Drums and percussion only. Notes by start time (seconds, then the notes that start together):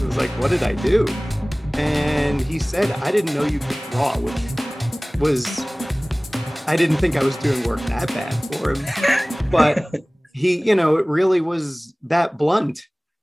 0.10 snare
0.20 snare, clap, closed hi-hat
0.42 open hi-hat
0.64 kick, closed hi-hat
0.77 snare
0.87 kick, closed hi-hat
1.08 snare, clap, closed hi-hat
1.31 closed hi-hat
1.52 kick, closed hi-hat
1.74 snare, closed hi-hat
1.86 snare, closed hi-hat
1.96 snare, clap, closed hi-hat
2.07 snare, closed hi-hat
2.17 snare, closed hi-hat
2.39 kick, closed hi-hat, shaker
2.52 shaker
2.61 kick, closed hi-hat
2.73 shaker
2.83 snare, clap, closed hi-hat, shaker
2.96 snare, shaker
3.05 closed hi-hat
3.17 shaker
3.27 closed hi-hat, shaker
3.39 snare, shaker
3.49 kick, closed hi-hat
3.61 snare, shaker
3.70 snare, clap, closed hi-hat, shaker
3.83 shaker
3.91 open hi-hat
4.05 shaker
4.15 kick, closed hi-hat, shaker
4.27 snare, shaker
4.36 kick, closed hi-hat
4.49 shaker
4.58 snare, clap, closed hi-hat, shaker
4.71 shaker
4.80 closed hi-hat
4.93 shaker
5.02 closed hi-hat, shaker
5.14 kick, shaker
5.25 closed hi-hat
5.36 shaker
5.46 clap, closed hi-hat, shaker
5.58 snare, shaker
5.67 closed hi-hat
5.80 snare, shaker
5.90 kick, closed hi-hat, shaker
6.02 shaker
6.11 kick, closed hi-hat
6.24 shaker
6.33 snare, clap, closed hi-hat, shaker
6.46 snare, shaker
6.56 closed hi-hat
6.68 shaker
6.78 closed hi-hat, shaker
6.90 snare, shaker
6.99 kick, closed hi-hat
7.12 snare, shaker
7.21 snare, clap, closed hi-hat, shaker
7.34 shaker
7.43 open hi-hat
7.56 shaker
7.65 kick, closed hi-hat, shaker
7.77 snare, shaker
7.87 kick, closed hi-hat
7.99 shaker
8.09 snare, clap, closed hi-hat, shaker
8.21 shaker
8.31 closed hi-hat
8.43 shaker
8.52 closed hi-hat, shaker
8.65 kick, shaker
8.75 closed hi-hat
8.87 shaker
8.97 clap, closed hi-hat, shaker
9.08 snare, shaker
9.19 closed hi-hat
9.30 snare, shaker
9.40 kick